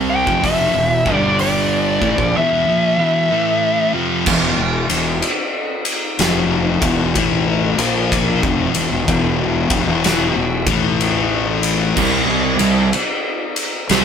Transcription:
0.00 0.23 C2 loud
0.00 0.25 C3 medium
0.00 0.26 G3 loud
0.00 0.26 C4 medium
0.10 0.45 G5 medium
0.26 0.71 F1 medium
0.26 0.73 F2 loud
0.26 0.73 C3 loud
0.26 0.73 F3 medium
0.26 kick loud
0.44 1.13 E5 loud
0.44 kick loud
0.44 open hi-hat medium
0.74 1.04 E1 medium
0.74 1.04 E2 medium
0.74 1.06 B2 medium
1.05 1.98 G1 medium
1.05 2.00 G2 medium
1.05 2.00 D3 medium
1.05 2.00 G3 medium
1.05 kick loud
1.13 1.40 D5 loud
1.39 2.37 D5 medium
1.39 open hi-hat medium
2.00 2.17 A1 loud
2.00 2.17 A2 medium
2.00 2.18 E3 loud
2.00 kick loud
2.18 2.34 A#1 loud
2.18 2.34 A#2 medium
2.18 2.35 F3 loud
2.18 kick loud
2.36 2.65 E2 medium
2.36 2.65 B2 loud
2.36 3.91 E5 medium
2.67 2.96 A#2 medium
2.67 2.96 F3 loud
2.98 3.31 E2 medium
2.98 3.31 B2 loud
2.98 3.30 E3 loud
3.31 3.92 A2 medium
3.31 3.92 E3 loud
3.31 3.92 A3 loud
3.94 4.26 F2 medium
3.94 4.27 C3 medium
3.94 4.27 F3 loud
4.26 4.56 E1 medium
4.26 4.56 E2 loud
4.26 4.57 B2 loud
4.26 kick loud
4.26 crash loud
4.57 4.87 E1 medium
4.57 4.89 E2 medium
4.57 4.88 B2 medium
4.89 5.21 E1 medium
4.89 5.17 E2 medium
4.89 5.17 B2 medium
4.89 ride medium
5.22 ride loud
5.85 ride medium
6.19 6.78 F1 loud
6.19 6.80 F2 loud
6.19 6.80 C3 loud
6.19 6.80 F3 loud
6.19 snare loud
6.19 ride loud
6.81 7.13 E1 loud
6.81 7.14 E2 loud
6.81 7.13 B2 loud
6.81 7.13 E3 loud
6.81 kick loud
6.81 ride medium
7.14 7.74 A1 loud
7.14 7.75 A2 medium
7.14 7.76 E3 loud
7.14 7.76 A3 loud
7.14 kick loud
7.14 ride loud
7.77 8.39 A#1 loud
7.77 8.41 A#2 medium
7.77 8.41 F3 loud
7.77 8.41 A#3 loud
7.77 ride medium
8.12 kick loud
8.12 ride loud
8.43 8.72 F1 loud
8.43 8.72 F2 medium
8.43 8.73 C3 loud
8.43 kick loud
8.74 8.90 E1 medium
8.74 8.90 E2 medium
8.74 8.91 B2 medium
8.74 ride medium
8.91 9.07 E1 medium
8.91 9.06 E2 medium
8.91 9.07 B2 medium
9.07 9.66 E1 loud
9.07 9.68 E2 medium
9.07 9.69 B2 loud
9.07 9.69 E3 loud
9.07 kick loud
9.07 ride loud
9.70 9.86 F1 loud
9.70 9.87 F2 medium
9.70 9.87 C3 loud
9.70 kick loud
9.70 ride medium
9.87 10.32 E1 loud
9.87 10.34 E2 medium
9.87 10.34 B2 medium
9.87 10.34 E3 loud
10.04 snare loud
10.04 ride loud
10.35 10.65 E1 medium
10.35 10.67 E2 medium
10.35 10.67 B2 medium
10.66 11.93 A1 loud
10.66 11.96 A2 loud
10.66 11.97 E3 loud
10.66 11.97 A3 loud
10.66 kick loud
10.66 ride medium
11.01 ride loud
11.63 ride medium
11.97 12.26 C2 loud
11.97 12.27 C3 loud
11.97 12.27 G3 loud
11.97 kick loud
11.97 crash loud
12.28 12.58 C2 medium
12.28 12.59 C3 medium
12.28 12.60 G3 medium
12.59 12.91 C2 medium
12.59 12.87 C3 medium
12.59 12.87 G3 medium
12.59 ride medium
12.93 ride loud
13.56 ride medium
13.89 14.05 C2 loud
13.89 14.05 C3 loud
13.89 14.05 G3 loud
13.89 14.05 C4 loud
13.89 snare loud
13.89 ride loud

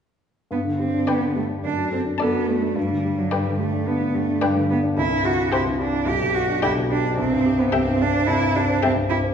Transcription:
0.51 1.06 G2 soft
0.51 0.60 B3 soft
0.64 0.88 D3 soft
0.78 1.11 C4 soft
0.78 1.02 G4 soft
0.94 1.16 D4 soft
1.07 1.62 G2 soft
1.07 1.35 B3 soft
1.07 1.50 B4 soft
1.07 1.49 D5 soft
1.07 1.50 G5 soft
1.21 1.44 D3 soft
1.35 1.44 A3 soft
1.35 1.58 G4 soft
1.49 1.64 D4 soft
1.63 2.18 F#2 soft
1.63 1.92 D4 medium
1.78 2.01 F#3 soft
1.92 2.00 C4 soft
1.92 2.15 A4 soft
2.06 2.28 D4 soft
2.18 2.74 F#2 soft
2.18 2.49 B3 medium
2.18 2.63 A4 soft
2.18 2.62 D5 soft
2.18 2.61 A5 soft
2.34 2.57 F#3 soft
2.47 2.77 A3 soft
2.47 2.70 A4 soft
2.61 2.76 D4 soft
2.76 3.31 G2 soft
2.76 3.20 G3 medium
2.90 3.13 D3 soft
3.04 3.27 G4 soft
3.18 3.33 F#3 soft
3.18 3.41 D4 soft
3.31 3.86 G2 soft
3.31 3.59 G3 medium
3.31 3.74 B4 soft
3.31 3.73 D5 soft
3.31 3.73 G5 soft
3.46 3.68 D3 soft
3.59 3.89 A3 medium
3.59 3.82 G4 soft
3.73 3.96 D4 soft
3.87 4.41 G2 soft
3.87 4.16 B3 medium
4.01 4.23 D3 soft
4.14 4.45 A3 medium
4.14 4.37 G4 soft
4.28 4.51 D4 soft
4.42 4.96 G2 soft
4.42 4.70 G3 medium
4.42 4.83 B4 soft
4.42 4.83 D5 soft
4.42 4.83 G5 soft
4.55 4.78 D3 soft
4.70 4.78 B3 medium
4.70 4.92 G4 soft
4.84 4.97 D4 soft
4.97 5.50 C2 medium
4.97 5.27 E4 medium
5.10 5.33 G2 soft
5.24 5.53 F#4 medium
5.24 5.46 G4 soft
5.38 5.60 E4 soft
5.52 6.06 C2 soft
5.52 5.62 E4 medium
5.52 5.94 G4 soft
5.52 5.94 C5 soft
5.52 5.94 G5 soft
5.66 5.88 G2 soft
5.79 6.10 D4 medium
5.79 6.02 G4 soft
5.93 6.07 E4 soft
6.06 6.62 B1 soft
6.06 6.36 G4 medium
6.21 6.44 B2 soft
6.35 6.62 F#4 medium
6.35 6.58 G4 soft
6.49 6.71 D4 soft
6.62 7.17 B1 soft
6.62 6.71 E4 medium
6.62 7.04 G4 soft
6.62 7.04 D5 soft
6.62 7.04 G5 soft
6.77 6.99 B2 soft
6.90 7.17 D4 medium
6.90 7.12 G4 soft
7.04 7.18 D4 soft
7.17 7.71 C2 medium
7.17 7.62 C4 medium
7.32 7.54 G2 soft
7.46 7.68 G4 soft
7.59 7.75 B3 medium
7.59 7.81 C4 soft
7.72 8.27 C2 soft
7.72 8.03 C4 medium
7.72 8.14 G4 medium
7.72 8.14 E5 medium
7.72 8.14 G5 soft
7.87 8.09 G2 soft
8.00 8.29 D4 medium
8.00 8.23 G4 soft
8.14 8.36 C4 soft
8.27 8.82 C2 soft
8.27 8.58 E4 medium
8.42 8.64 G2 soft
8.55 8.83 D4 medium
8.55 8.77 G4 soft
8.69 8.91 C4 soft
8.83 9.33 C2 soft
8.83 8.91 C4 medium
8.83 9.24 G4 medium
8.83 9.24 E5 medium
8.83 9.24 G5 soft
8.96 9.18 G2 soft
9.10 9.18 E4 medium
9.10 9.32 G4 soft
9.24 9.33 C4 soft

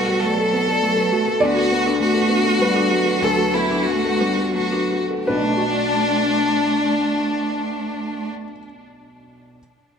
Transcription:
0.00 1.36 B1 medium
0.00 0.28 G3 medium
0.00 1.38 A3 medium
0.00 0.18 B3 medium
0.00 0.26 F#4 medium
0.00 1.12 F#4 medium
0.00 1.39 F#4 medium
0.00 0.08 A4 loud
0.00 1.38 B4 medium
0.08 0.33 A4 medium
0.08 0.20 B4 medium
0.23 0.84 F#3 medium
0.23 0.47 A3 medium
0.23 1.42 A4 medium
0.23 0.35 D5 medium
0.37 0.62 A4 medium
0.37 0.49 A5 medium
0.53 0.77 B3 medium
0.53 0.64 B4 medium
0.68 0.91 A4 medium
0.68 0.79 D5 medium
0.83 1.14 F#3 medium
0.83 1.06 A3 medium
0.97 1.21 A4 medium
0.97 1.07 B4 loud
1.12 1.41 A3 medium
1.12 1.35 F#4 medium
1.12 1.22 A5 medium
1.28 1.42 A4 medium
1.28 1.37 A5 medium
1.40 3.18 D2 medium
1.40 5.24 A3 medium
1.40 1.71 B3 medium
1.40 1.51 D4 loud
1.40 5.23 F#4 medium
1.40 1.99 F#4 medium
1.40 5.24 B4 medium
1.40 2.56 D5 loud
1.57 1.80 A4 medium
1.57 1.66 B4 medium
1.72 1.95 B3 medium
1.72 2.04 B3 medium
1.86 1.96 D4 loud
1.86 2.10 A4 medium
2.00 2.24 A3 medium
2.00 2.63 A3 medium
2.00 3.20 F#4 medium
2.00 2.11 F#4 medium
2.15 2.39 A4 medium
2.15 2.25 B4 medium
2.29 2.54 B3 medium
2.29 2.40 D4 loud
2.44 2.55 F#4 medium
2.44 2.69 A4 medium
2.59 2.94 G3 medium
2.59 2.85 A3 medium
2.59 3.19 B4 loud
2.74 2.85 D4 loud
2.74 3.00 A4 medium
2.90 3.88 F#3 medium
2.90 3.16 F#4 medium
2.90 3.01 B4 medium
3.05 3.23 A4 medium
3.05 3.16 B4 medium
3.22 5.23 D2 medium
3.22 3.33 D4 loud
3.22 3.54 A4 medium
3.22 3.69 A4 loud
3.37 3.64 F#4 medium
3.37 3.48 B4 medium
3.54 3.80 B3 medium
3.54 3.87 E4 medium
3.71 3.81 D4 loud
3.71 3.97 A4 medium
3.86 4.21 A3 medium
3.86 4.14 A3 medium
3.86 3.97 F#4 medium
3.86 4.54 F#4 medium
4.05 4.31 A4 medium
4.05 4.14 B4 medium
4.20 4.54 G3 medium
4.20 4.48 B3 medium
4.20 4.30 D4 medium
4.37 4.47 F#4 medium
4.37 4.65 A4 medium
4.53 5.02 F#3 medium
4.53 4.84 A3 medium
4.53 5.02 F#4 medium
4.72 4.83 D4 medium
4.72 5.02 A4 medium
4.90 5.21 F#4 medium
4.90 5.01 B4 medium
5.08 5.28 A4 medium
5.08 5.19 B4 medium
5.27 8.31 B1 medium
5.27 8.30 A3 medium
5.27 8.30 D4 medium
5.27 8.30 F#4 medium
5.27 8.29 B4 medium
5.27 8.29 D5 medium
5.36 8.37 B2 medium
5.43 8.44 A3 medium
5.49 8.51 D4 medium
5.56 8.58 F#4 medium
5.63 8.65 D5 medium

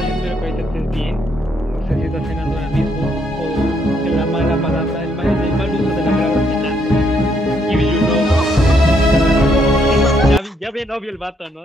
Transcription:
0.00 1.90 D#1 medium
0.00 0.24 F#4 medium
0.00 0.24 F#5 medium
1.90 1.98 C#2 soft
1.90 2.07 C#3 medium
1.90 5.20 E3 soft
1.90 5.19 G#3 soft
1.90 2.16 G#3 soft
1.90 5.20 C#4 soft
1.90 2.16 E4 soft
1.90 5.20 G#4 soft
1.90 5.20 C#5 soft
1.90 5.20 G#5 soft
1.90 taiko soft
1.90 sub drop soft
2.18 2.26 C#2 soft
2.18 2.35 G#3 soft
2.18 2.26 G#3 soft
2.18 2.26 C#4 soft
2.46 2.54 C#2 soft
2.46 2.54 G#3 soft
2.46 2.62 C#4 soft
2.73 2.81 C#2 soft
2.73 2.82 C#2 soft
2.73 2.90 C#3 medium
2.73 3.00 G#3 soft
2.73 2.99 E4 soft
3.01 3.09 C#2 soft
3.01 3.18 E3 soft
3.01 3.09 G#3 soft
3.01 3.09 C#4 soft
3.01 4.64 D#4 soft
3.01 4.64 D#5 soft
3.56 3.64 C#2 medium
3.56 3.65 C#2 medium
3.56 3.73 C#3 medium
3.56 3.83 G#3 soft
3.56 3.83 E4 soft
3.84 3.92 C#2 soft
3.84 3.93 C#2 soft
3.84 4.01 G#3 soft
3.84 3.93 G#3 soft
3.84 3.93 C#4 soft
4.12 4.20 C#2 soft
4.12 4.20 G#3 soft
4.12 4.29 C#4 soft
4.12 5.75 B4 soft
4.40 4.48 C#2 medium
4.40 4.57 C#3 medium
4.40 4.66 G#3 soft
4.40 4.66 E4 medium
4.68 4.76 C#2 soft
4.68 4.85 E3 soft
4.68 4.76 G#3 soft
4.68 4.76 C#4 soft
5.23 5.31 C2 medium
5.23 5.32 C2 medium
5.23 8.25 G#3 medium
5.23 5.49 G#3 soft
5.23 8.56 G#3 medium
5.23 5.40 G#3 medium
5.23 8.25 D#4 medium
5.23 8.57 D#4 medium
5.23 5.49 D#4 medium
5.23 8.53 G#4 medium
5.23 7.70 G#4 medium
5.23 8.57 D#5 medium
5.23 7.70 G#5 medium
5.23 taiko soft
5.51 5.59 C2 soft
5.51 5.60 C2 soft
5.51 5.59 G#3 soft
5.51 5.59 C4 soft
5.51 5.68 D#4 soft
5.79 5.87 C2 soft
5.79 5.87 G#3 soft
5.79 5.96 G#4 soft
6.07 6.15 C2 medium
6.07 6.15 C2 soft
6.07 6.33 G#3 soft
6.07 6.24 G#3 medium
6.07 6.33 D#4 soft
6.35 6.43 C2 soft
6.35 6.43 G#3 soft
6.35 6.43 C4 soft
6.35 6.51 C4 soft
6.90 6.98 C2 soft
6.90 7.07 G#3 medium
6.90 7.16 G#3 soft
6.90 7.16 D#4 soft
6.90 taiko medium
6.90 cymbal swell soft
7.18 7.26 C2 soft
7.18 7.26 G#3 soft
7.18 7.26 C4 soft
7.18 7.35 D#4 medium
7.46 7.54 C2 soft
7.46 7.54 G#3 soft
7.46 7.63 G#4 medium
7.73 7.81 C2 soft
7.73 7.90 G#3 medium
7.73 8.00 G#3 soft
7.73 8.53 D#4 medium
7.73 8.53 D#5 medium
7.73 8.53 D#6 medium
7.73 taiko mid medium
8.01 8.09 C2 soft
8.01 8.10 C2 soft
8.01 8.10 G#3 soft
8.01 8.18 C4 medium
8.01 8.09 C4 soft
8.01 taiko high medium
8.29 taiko low medium
8.56 8.65 C#2 medium
8.56 10.37 C#2 medium
8.56 8.65 C#3 medium
8.56 8.74 C#3 medium
8.56 10.37 C#3 medium
8.56 10.37 G#3 medium
8.56 10.37 C#4 medium
8.56 9.38 E4 medium
8.56 10.37 G#4 medium
8.56 9.40 E5 loud
8.56 10.37 E5 medium
8.56 9.38 E6 loud
8.56 taiko medium
8.56 sub drop medium
8.85 8.93 C#2 medium
8.85 8.93 C#3 medium
8.85 9.02 E3 medium
9.12 9.20 C#2 medium
9.12 9.20 C#3 medium
9.12 9.29 E3 medium
9.12 10.37 B4 medium
9.40 9.48 C#2 medium
9.40 9.48 C#3 medium
9.40 9.57 C#3 loud
9.40 10.24 C#4 medium
9.40 10.24 C#5 medium
9.40 10.24 C#6 medium
9.40 taiko medium
9.95 10.03 C#2 medium
9.95 10.04 C#3 medium
9.95 10.13 G#3 medium
10.23 10.32 C#2 medium
10.23 10.37 C#3 loud
10.23 10.32 C#3 medium
10.23 10.37 G#3 medium
10.23 10.37 G#4 medium
10.23 10.37 G#5 loud
10.23 taiko loud

